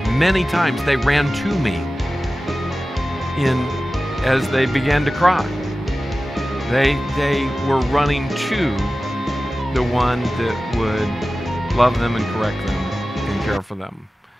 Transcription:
<<
  \new Staff \with { instrumentName = "Lead electric guitar" } { \time 4/4 \key des \major \tempo 4 = 124 c''4 des''8 ees''8 f''4 r4 | r4 ees''8 des''8 c''8 c''4. | ees''4 f''4 ges''4 r4 | r4 ees''8 des''8 c''8 c''4. |
r4 ees''8 des''8 c''8 c''4. | r4 c''8 bes'8 aes'4. bes'8 | c''8 des''8 ees''8 des''2 c'8 | }
  \new Staff \with { instrumentName = "Clean electric guitar" } { \time 4/4 \key des \major bes'8 aes'8 aes'8 bes'8 aes'8 c''8 aes'8 aes'8 | bes'8 aes'8 aes'8 bes'8 aes'8 c''8 aes'8 aes'8 | bes'8 aes'8 aes'8 bes'8 aes'8 c''8 aes'8 aes'8 | bes'8 aes'8 aes'8 bes'8 aes'8 c''8 aes'8 aes'8 |
bes'8 aes'8 aes'8 bes'8 aes'8 c''8 aes'8 aes'8 | bes'8 aes'8 aes'8 bes'8 aes'8 c''8 aes'8 aes'8 | bes'8 aes'8 aes'8 bes'8 aes'8 c''8 aes'8 aes'8 | }
  \new Staff \with { instrumentName = "Overdriven electric guitar" } { \time 4/4 \key des \major <des aes des' f' aes'>4. <des aes des' f' aes'>2~ <des aes des' f' aes'>8 | <f c' f' aes'>4. <f c' f' aes'>2~ <f c' f' aes'>8 | <aes, ees ges c' ees' aes'>4. <aes, ees ges c' ees' aes'>2~ <aes, ees ges c' ees' aes'>8 | <des aes des' f' aes'>4. <des aes des' f' aes'>2~ <des aes des' f' aes'>8 |
<des aes des' f' aes'>4. <des aes des' f' aes'>2~ <des aes des' f' aes'>8 | <f c' f' aes'>4. <f c' f' aes'>2~ <f c' f' aes'>8 | <aes, ees ges c' ees' aes'>4. <aes, ees ges c' ees' aes'>8 <des aes des' f' aes'>4. <des aes des' f' aes'>8 | }
  \new Staff \with { instrumentName = "Overdriven electric guitar" } { \clef bass \time 4/4 \key des \major <des f aes des' f'>2~ <des f aes des' f'>8 <des f aes des' f'>8 <des f aes des' f'>4 | <f, c f aes c' f'>2~ <f, c f aes c' f'>8 <f, c f aes c' f'>8 <f, c f aes c' f'>4 | <aes, ees ges c' ees'>2~ <aes, ees ges c' ees'>8 <aes, ees ges c' ees'>8 <aes, ees ges c' ees'>4 | <des aes des' f'>2~ <des aes des' f'>8 <des aes des' f'>8 <des aes des' f'>4 |
<des aes des' f'>2~ <des aes des' f'>8 <des aes des' f'>8 <des aes des' f'>4 | <f aes c' f'>2~ <f aes c' f'>8 <f aes c' f'>8 <f aes c' f'>4 | <aes, ees ges c' ges'>2 <des aes des' f' aes'>2 | }
  \new Staff \with { instrumentName = "Picked electric bass" } { \clef bass \time 4/4 \key des \major des,8 des,8 bes,8 des,8 des,8 aes,8 des,8 fes,8 | f,,4 f,,4 f,,8 f,,8 f,,8 ges,,8 | aes,,8 aes,,8 ges,8 aes,,8 aes,,8 ees,8 aes,,8 aes,,8 | des,4 des,4 des,8 des,8 des,8 ges,8 |
des,8 des,8 bes,8 des,8 des,8 aes,8 des,8 des,8 | f,,4 f,,4 f,,8 f,,8 f,,8 ges,,8 | aes,,8 aes,,8 ges,8 aes,,8 des,8 aes,8 des,8 des,8 | }
  \new DrumStaff \with { instrumentName = "Drums" } \drummode { \time 4/4 <hh bd>8 <hh bd>8 <hh sn>8 hh8 <hh bd>16 sn16 hh8 <hh sn>8 hh8 | <hh bd>8 <hh bd>8 <hh sn>8 hh8 <hh bd>8 hh8 <hh sn>8 hh8 | <hh bd>8 <hh bd>8 <hh sn>8 hh8 <hh bd>16 sn16 hh8 <hh sn>8 hh8 | <hh bd>8 <hh bd>8 <hh sn>8 hh8 <hh bd>8 hh8 <hh sn>8 hh8 |
<hh bd>8 <hh bd>8 <hh sn>8 hh8 <hh bd>8 hh8 <hh sn>8 hh8 | <hh bd>8 <hh bd>8 <hh sn>8 hh8 <hh bd>16 sn16 hh8 <hh sn>8 hh8 | <hh bd>8 <hh bd>8 <hh sn>8 hh8 <hh bd>8 hh8 sn16 sn16 sn16 sn16 | }
>>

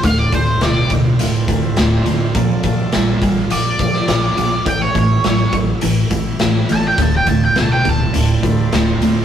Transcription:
<<
  \new Staff \with { instrumentName = "Lead electric guitar" } { \time 4/4 \key d \minor \tempo 4 = 104 f''16 d''16 c''8 d''8 r2 r8 | r2 d''2 | g''16 cis''16 cis''8 cis''8 r2 a''16 g''16 | a''16 g''16 a''16 g''16 a''16 g''16 a''2 r8 | }
  \new Staff \with { instrumentName = "Tonewheel organ" } { \time 4/4 \key d \minor <c' d' e' f'>1 | <bes f' a' d''>1 | <a e' g' cis''>1 | <c' e' f' d''>1 | }
  \new Staff \with { instrumentName = "Overdriven electric guitar" } { \clef bass \time 4/4 \key d \minor <d, a,>8 <d, a,>8 <d, b,>8 <d, b,>8 <d, a,>8 <d, a,>8 <d, a,>8 <d, a,>8 | <bes, f>8 <bes, f>8 <bes, g>8 <bes, g>8 <bes, f>8 <bes, f>8 <bes, f>8 <bes, f>8 | <a, e>8 <a, e>8 <a, fis>8 <a, fis>8 <a, e>8 <a, e>8 <a, e>8 <a, e>8 | <d, a,>8 <d, a,>8 <d, b,>8 <d, b,>8 <d, a,>8 <d, a,>8 <d, a,>8 <d, a,>8 | }
  \new Staff \with { instrumentName = "Upright bass" } { \clef bass \time 4/4 \key d \minor d,,8 d,,8 d,,8 d,,8 d,,8 d,,8 d,,8 d,,8 | bes,,8 bes,,8 bes,,8 bes,,8 bes,,8 bes,,8 bes,,8 bes,,8 | a,,8 a,,8 a,,8 a,,8 a,,8 a,,8 a,,8 a,,8 | d,,8 d,,8 d,,8 d,,8 d,,8 d,,8 d,,8 d,,8 | }
  \new DrumStaff \with { instrumentName = "Drums" } \drummode { \time 4/4 <hh bd>8 <hh bd>8 <hh sn>8 <hh bd>8 hh8 <hh bd>8 <hh sn>8 hh8 | <hh bd>8 <hh bd>8 <hh sn>8 <hh bd>8 hh8 <hh bd>16 sn16 <hh sn>8 hh8 | <hh bd>8 <hh bd>8 <hh sn>8 <hh bd>8 hh8 <hh bd>8 <hh sn>8 hh8 | <hh bd>8 <hh bd>8 <hh sn>8 <hh bd>8 hh8 <hh bd>8 <hh sn>8 hh8 | }
>>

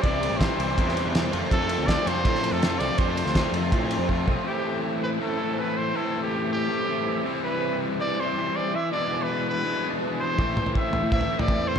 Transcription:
<<
  \new Staff \with { instrumentName = "Trumpet" } { \time 4/4 \key a \minor \tempo 4 = 162 d''4 c''2 r4 | a'4 d''8 c''4~ c''16 a'8. d''8 | c''4. r2 r8 | g'4 r8 b'8 a'4 b'8 c''8 |
a'8. g'8. g'2 r8 | b'4 r8 d''8 c''4 d''8 e''8 | d''8. b'8. b'4~ b'16 r8. c''8~ | c''4 e''4 e''8. d''8. c''8 | }
  \new Staff \with { instrumentName = "Overdriven electric guitar" } { \time 4/4 \key a \minor <c e g c' e'>4 <c e g c' e'>8 <c e g c' e'>8 <c e g c' e'>4 <c e g c' e'>8 <f a c' f'>8 | <f a c' f'>4 <f a c' f'>8 <f a c' f'>8 <f a c' f'>4 <f a c' f'>8 <f a c' f'>8 | <f a c' f'>4 <f a c' f'>8 <f a c' f'>8 <f a c' f'>4 <f a c' f'>8 <f a c' f'>8 | <a, e a c' e'>2~ <a, e a c' e'>8 <a, e a c' e'>8 <a, e a c' e'>4 |
<a, e a c' e'>2~ <a, e a c' e'>8 <a, e a c' e'>8 <a, e a c' e'>8 <c e g c' e'>8~ | <c e g c' e'>2 <c e g c' e'>8 <c e g c' e'>4 r8 | <b, e b d' gis'>2~ <b, e b d' gis'>8 <b, e b d' gis'>8 <b, e b d' gis'>4 | <a, e a c' e'>2~ <a, e a c' e'>8 <a, e a c' e'>8 <a, e a c' e'>4 | }
  \new Staff \with { instrumentName = "Overdriven electric guitar" } { \clef bass \time 4/4 \key a \minor <c e g c' e'>4 <c e g c' e'>8 <c e g c' e'>8 <c e g c' e'>4 <c e g c' e'>8 <f, c f a c' f'>8 | <f, c f a c' f'>4 <f, c f a c' f'>8 <f, c f a c' f'>8 <f, c f a c' f'>4 <f, c f a c' f'>8 <f, c f a c' f'>8 | <f, c f a c' f'>4 <f, c f a c' f'>8 <f, c f a c' f'>8 <f, c f a c' f'>4 <f, c f a c' f'>8 <f, c f a c' f'>8 | <a, e a c' e'>2 <a, e a c' e'>2 |
<a, e a c' e'>2 <a, e a c' e'>4. <c e g c' e'>8~ | <c e g c' e'>4. <c e g c' e'>2 r8 | <b, e gis d' e'>2 <b, e gis d' e'>2 | <a, e a c' e'>2 <a, e a c' e'>2 | }
  \new Staff \with { instrumentName = "Picked electric bass" } { \clef bass \time 4/4 \key a \minor c,8. a,,8 r16 c,8 e,8. e,8. f,16 r16 | f,8. d,8 r16 f,8 a,8. f,8. c,16 r16 | f,8. d,8 r16 f,8 a,8. f,8. b,,16 r16 | r1 |
r1 | r1 | r1 | a,,8 r4 a,,16 a,8 r8 a,8 e,8 r16 | }
  \new DrumStaff \with { instrumentName = "Drums" } \drummode { \time 4/4 <bd cymr>8 cymr8 <bd cymr sn>8 cymr8 <bd cymr>16 sn16 cymr8 <cymr sn>8 cymr8 | <bd cymr>8 cymr8 <bd cymr sn>8 cymr8 <bd cymr>16 sn16 cymr8 <cymr sn>8 cymr8 | <bd cymr>8 cymr16 sn16 <bd cymr sn>8 cymr8 <bd cymr>8 cymr8 bd8 bd8 | r4 r4 r4 r4 |
r4 r4 r4 r4 | r4 r4 r4 r4 | r4 r4 r4 r4 | <bd tomfh>8 <tomfh toml>16 tomfh16 bd8 tomfh8 <bd tomfh>16 tomfh8 tomfh16 bd8. tomfh16 | }
>>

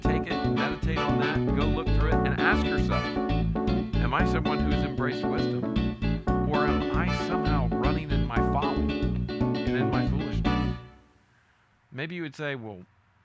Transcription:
<<
  \new Staff \with { instrumentName = "Horn section" } { \time 4/4 \key b \dorian \tempo 4 = 115 r4 <b a' d''>16 r8 <b a' d''>16 r16 <b a' d''>16 r4. | r8. <b a' d''>16 r8 <b a' d''>8 r2 | r1 | r8. <b a' d''>16 r8 <b a' d''>8 r2 |
r1 | <b a' d''>8 r2. r8 | }
  \new Staff \with { instrumentName = "Clean electric guitar" } { \time 4/4 \key b \dorian r8 <a d' fis'>16 r16 <a d' fis'>16 r8 <a d' fis'>16 r16 <a d' fis'>16 r8 <a d' fis'>16 r16 <a d' gis'>16 r16 | r8 <a d' fis'>16 r16 <a d' fis'>16 r8 <a d' fis'>16 r16 <a d' fis'>16 r8 <a d' fis'>8 <a d' gis'>16 r16 | r8 <a d' fis'>16 r16 <a d' fis'>16 r8 <a d' fis'>16 r16 <a d' fis'>16 r8 <a d' fis'>16 r16 <a d' gis'>16 r16 | r8 <a d' fis'>16 r16 <a d' fis'>16 r8 <a d' fis'>16 r16 <a d' fis'>16 r8 <a d' fis'>16 r16 <a d' gis'>16 r16 |
r8 <a d' fis'>16 r16 <a d' fis'>16 r8 <a d' fis'>16 r16 <a d' fis'>16 r8 <a d' fis'>16 r16 <a d' gis'>16 r16 | <a d' fis'>16 r2. r8. | }
  \new Staff \with { instrumentName = "Reed electric piano" } { \time 4/4 \key b \dorian << { r2. r16 <cis' fis'>16 <e' a'>16 <a' d''>16~ | <a' d''>16 r2. r8. | r1 | r1 |
r1 | r1 | } \\ { <a cis' d' fis'>16 r16 <a cis' d' fis'>8 r8 <d' fis'>16 r16 <a cis' d' fis'>16 r16 <d' fis'>16 <a cis' d' gis'>8 r8. | <a cis' d' fis'>16 r16 <a cis' d' fis'>4 r8 <a cis' d' fis'>8 r16 <a cis' d' fis'>8 r16 <d' fis'>16 <d' fis'>16 | <a cis' d' fis'>16 r16 <a cis' d' fis'>4 r8 <a cis' d' fis'>8 r16 <a cis' d' e'>8 r16 <d' fis'>16 <d' fis'>16 | <a cis' d' fis'>16 r16 <a cis' d' fis'>4 r8 <a cis' d' fis'>8 r16 <a cis' d' fis'>8 r16 <d' fis'>16 <d' fis'>16 |
<a cis' d' fis'>16 r16 <a cis' d' gis'>4 r8 <a cis' d' a'>8 r16 <a cis' d' fis'>8 r16 <d' fis'>16 <d' fis'>16 | <a cis' d' fis'>8 r2. r8 | } >> }
  \new Staff \with { instrumentName = "Fingered electric bass" } { \clef bass \time 4/4 \key b \dorian b,,16 r8 b,16 r8 b,,16 r16 b,16 r16 b,16 b,,16 fis,,16 r16 gis,,16 a,,16 | b,,8 r16 d,16 r16 b,,8 r8 a,,8 r16 b,,16 r16 a,,16 r16 | b,,8 r16 d,16 b,,16 r16 b,16 r8 b,8 r16 b,,16 r16 a,,16 r16 | b,,8 r16 d,16 r16 b,,8 r8 a,,8 r16 b,,16 r16 a,,16 r16 |
b,,8 r16 d,16 r16 b,,8 r16 b,16 r16 b,16 a,16 b,16 b,,16 r16 a,,16 | b,,8 r2. r8 | }
>>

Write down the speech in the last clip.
Take it, meditate on that, go look through it, and ask yourself Am I someone who has embraced wisdom, or am I somehow running in my folly and in my foolishness? Maybe you would say, Well,